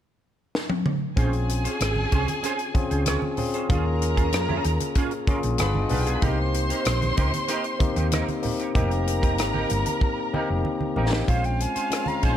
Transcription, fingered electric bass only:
1.17 A#1
1.81 G#1
2.13 C2
2.75 muted fingered electric bass stroke
2.91 C#2
3.70 D#2
4.34 F2
4.65 D#2
5.44 A#1
5.60 G1
5.91 B1
6.22 C2
6.86 A#1
7.18 C#2
7.80 muted fingered electric bass stroke
7.97 D#2
8.75 F1
9.40 G#1
9.71 G1
10.34 muted fingered electric bass stroke
10.50 F1
10.98 A1
11.29 A#1
11.76 muted fingered electric bass stroke
12.24 A#1

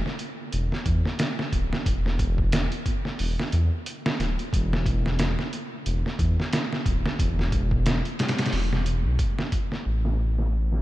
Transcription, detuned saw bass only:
0.54 E1
0.86 E2
1.53 D1
1.86 E1
3.20 E1
3.53 E2
4.20 D1
4.54 E1
5.87 E1
6.20 E2
6.86 D1
7.19 E1
8.53 E1
9.05 B1
9.86 A1

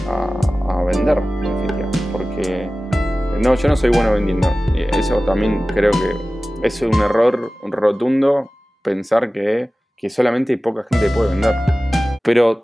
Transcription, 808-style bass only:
Already playing: G1
0.43 G1
2.93 F1
3.68 F1
4.43 F1
4.68 F1
10.93 C2
11.68 C2

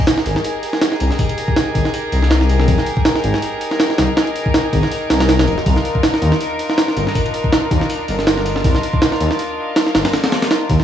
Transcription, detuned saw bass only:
0.26 G#1
1.01 C2
1.75 G#1
2.12 C2
2.68 F1
3.24 G#1
3.99 C2
4.73 G#1
5.10 C2
5.29 C2
5.47 F1
5.66 C2
6.22 D#2
6.97 G1
7.71 D#2
8.09 G1
8.64 C2
9.21 D#2
9.95 G1
10.70 D#2

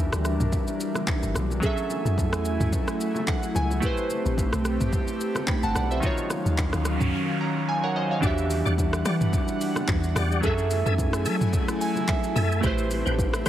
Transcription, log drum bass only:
Already playing: E2
0.13 D2
0.40 B1
1.23 G1
1.35 B1
2.05 F#2
2.33 E2
2.60 D2
3.55 C#2
4.25 A1
4.53 B1
4.80 A1
5.63 G1
5.75 B1
6.46 D#2
6.73 D2
7.01 C#2
8.23 E2
8.66 E2
9.06 E3
9.88 E2
10.16 E2
10.43 F#2
10.86 F#2
11.26 F#3
12.36 F#2
12.63 A1
13.06 A1

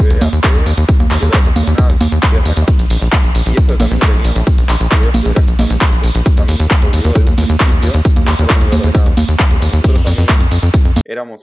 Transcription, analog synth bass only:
0.10 D#2
0.21 D#2
0.32 D#2
0.55 D#2
0.66 D#2
0.77 D#2
1.00 D#2
1.11 D#2
1.22 D#2
1.44 D#2
1.56 D#2
1.67 D#2
1.89 D#2
2.01 D#2
2.12 D#2
2.34 D#2
2.45 D#2
2.57 D#2
2.79 A#1
2.90 A#1
3.02 A#1
3.24 A#1
3.35 A#1
3.46 A#1
3.69 A#1
3.80 A#1
3.91 A#1
4.13 A#1
4.24 A#1
4.35 A#1
4.58 A#1
4.69 A#1
4.80 A#1
5.03 A#1
5.14 A#1
5.25 A#1
5.48 A#1
5.59 A#1
5.70 A#1
5.92 A#1
6.03 A#1
6.15 A#1
6.37 D#2
6.48 D#2
6.59 D#2
6.82 D#2
6.93 D#2
7.04 D#2
7.27 D#2
7.38 D#2
7.49 D#2
7.72 D#2
7.83 D#2
7.94 D#2
8.16 D#2
8.28 D#2
8.39 D#2
8.61 D#2
8.72 D#2
8.84 D#2
9.06 D#2
9.17 D#2
9.28 D#2
9.51 D#2
9.62 D#2
9.73 D#2
9.95 F2
10.07 F2
10.18 F2
10.40 F2
10.51 F2
10.63 F2
10.85 F2
10.96 F2

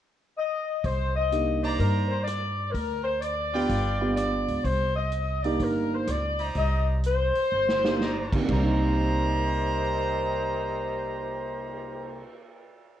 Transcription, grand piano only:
1.32 A#3 D4 D#4 G4
3.54 B3 D4 F4 G4
4.01 B3 D4 F4 G4
5.44 A#3 D4 D#4 G4
7.84 A#3 D4 D#4 G4
8.33 C3 A#3 D4 D#4 G4
8.38 C3
8.44 G3
8.50 A#3
8.57 D5
8.63 D#4

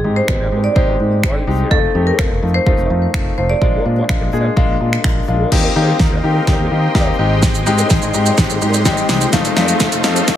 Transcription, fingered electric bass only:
0.04 G#2
0.28 G#1
0.40 G#1
0.52 G#2
0.76 G#1
0.88 G#1
1.00 G#2
1.24 G#1
1.47 C2
1.71 F1
1.95 F2
2.19 F1
2.31 F1
2.43 F2
2.67 F1
2.78 F1
2.90 F2
3.14 F1
3.38 F1
3.62 A#1
3.85 A#2
4.09 A#1
4.21 A#1
4.33 A#2
4.57 A#1
4.69 A#1
4.81 A#2
5.04 A#1
5.28 A#1
5.52 D#2
5.76 D#3
6.00 D#2
6.12 D#2
6.24 D#3
6.47 D#2
6.59 D#2
6.71 D#3
6.95 D#2
7.19 G#1
7.66 G#2
7.90 G#1
8.02 G#1
8.14 G#2
8.38 G#1
8.50 G#1
8.62 G#2
8.85 G#1
9.09 C2
9.33 F1
9.57 F2
9.81 F1
9.92 F1
10.04 F2
10.28 F1

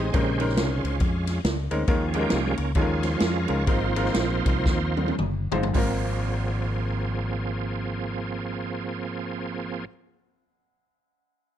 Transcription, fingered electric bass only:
Already playing: A1
0.14 A#1
0.57 C2
0.84 C#2
1.01 F2
1.44 C#2
1.72 D2
1.88 D#2
2.32 C2
2.58 C#2
2.76 D#2
3.21 F2
3.49 C#2
3.67 G#1
4.16 A#1
4.46 C2
4.66 D#2
5.19 F#1
5.53 G1
5.75 G#1

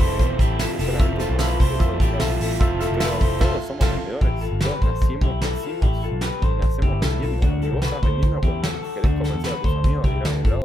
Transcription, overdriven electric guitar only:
0.00 C4 E4 A4
0.19 F3 C4 E4 A4
0.39 C4 E4 A4
0.59 F3 C4 E4 A4
0.80 C4 E4 A4
1.00 F3 C4 E4 A4
1.20 C4 E4 A4
1.40 F3 C4 E4 A4
1.61 C4 E4 A4
1.80 F3 C4 E4 A4
2.01 C4 E4 A4
2.21 F3 C4 E4 A4
2.41 C4 E4 A4
2.61 F3 C4 E4 A4
2.81 C4 E4 A4
3.01 F3 C4 E4 A4
3.20 C4 E4 A4
3.39 F3 C4 E4 A4
3.80 F3 C4 E4 A4

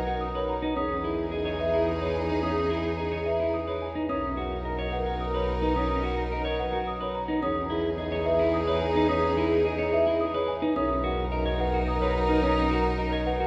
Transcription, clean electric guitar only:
0.07 F#4
0.35 B4
0.62 D#4
0.76 C#4
1.04 E4
1.31 G#4
1.45 C#5
1.74 E4
2.01 B4
2.29 D#4
2.43 C#4
2.70 E4
2.98 G#4
3.12 C#5
3.40 E4
3.67 B4
3.95 D#4
4.09 C#4
4.37 F#4
4.65 A#4
4.79 C#5
5.06 F#4
5.34 B4
5.62 D#4
5.76 C#4
6.03 F#4
6.32 A#4
6.45 C#5
6.72 F#4
7.01 B4
7.28 D#4
7.42 C#4
7.70 E4
7.98 G#4
8.12 C#5
8.39 E4
8.67 B4
8.96 D#4
9.09 C#4
9.37 E4
9.65 G#4
9.78 C#5
10.07 E4
10.34 B4
10.62 D#4
10.76 C#4
11.04 F#4
11.32 A#4
11.46 C#5
11.74 F#4
12.02 B4
12.29 D#4
12.43 C#4
12.71 F#4
12.99 A#4
13.13 C#5
13.40 F#4

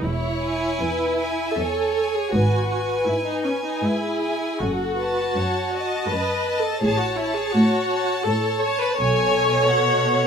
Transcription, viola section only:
0.04 E4
1.57 A4
2.15 G#4
2.32 F#4
3.08 E4
3.25 D#4
3.46 C#4
3.65 D#4
3.82 E4
4.59 F#4
6.08 B4
6.64 A4
6.81 G#4
6.99 F#4
7.17 E4
7.34 G#4
7.52 F#4
8.25 A4
8.61 C#5
8.80 B4
8.96 C#5

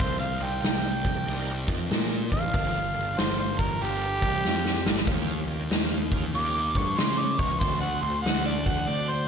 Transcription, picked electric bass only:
0.00 C2
0.40 C2
0.62 C2
1.28 C2
1.68 F2
1.91 A#2
2.32 A1
2.54 G1
2.98 G1
3.19 G1
3.82 G1
4.21 C2
4.46 F2
4.86 G1
5.07 D#2
5.47 D#2
5.70 D#2
6.34 D#2
6.76 G2
6.99 C#3
7.39 C#2
7.62 D2
8.02 D2
8.26 D2
8.88 D2

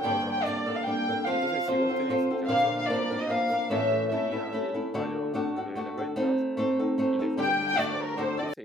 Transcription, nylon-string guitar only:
0.03 G2 D3 G3 A#3 D4 A4
0.45 G3 A#3 D4 A4
0.66 G3 A#3 D4 A4
0.86 G3 A#3 D4 A4
1.08 G3 A#3 D4 A4
1.26 F3 C4 F4 A4
1.68 F3 C4 F4 A4
1.89 C4 F4 A4
2.09 F3 C4 F4 A4
2.31 C4 F4 A4
2.48 A#2 D3 F3 A#3 D4 A#4
2.89 F3 A#3 D4 A#4
3.10 F3 A#3 D4 A#4
3.29 F3 A#3 D4 A#4
3.50 F3 A#3 D4 A#4
3.70 A2 E3 A3 C#4 E4 A4
4.12 A3 C#4 E4 A4
4.32 A3 C#4 E4 A4
4.53 A3 C#4 E4 A4
4.74 A3 C#4 E4 A4
4.94 D3 A3 D4 F#4 A4
5.34 A3 D4 F#4 A4
5.56 D4 F#4 A4
5.75 A3 D4 F#4 A4
5.98 D4 F#4 A4
6.16 A3 C4 D#4 A4
6.57 A3 C4 D#4 A4
6.79 C4 D#4 A4
6.98 A3 C4 D#4 A4
7.19 C4 D#4 A4
7.37 D3 G3 D4 G4 A4
7.77 A3 D4 F#4 A4
8.17 A3 D4 F#4 A4
8.37 D4 F#4 A4

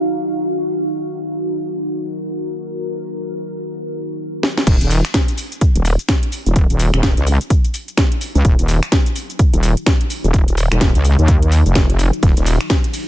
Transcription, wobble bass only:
4.67 D#1
4.81 D#1
5.75 D#1
6.46 D#1
6.70 D#1
6.94 D#1
7.17 C#2
8.35 C#2
8.45 D#1
8.59 D#1
9.54 D#1
10.24 D#1
10.48 D#1
10.72 D#1
10.95 C#2
11.19 D#2
11.66 F1
12.23 D#1
12.37 D#1

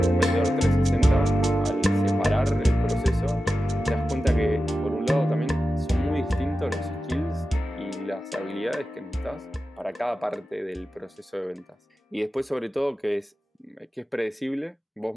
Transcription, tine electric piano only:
Already playing: C4 D4 F4 G#4 A4
1.01 A#3 D4 F4 A4
1.41 A#3 D4 F4 A4
4.25 A#3 D4 F4 G4
4.67 A#3 D4 F4 G4
5.49 A#5
5.89 G5
6.11 A5
6.52 G5
6.70 F5
7.11 D#5

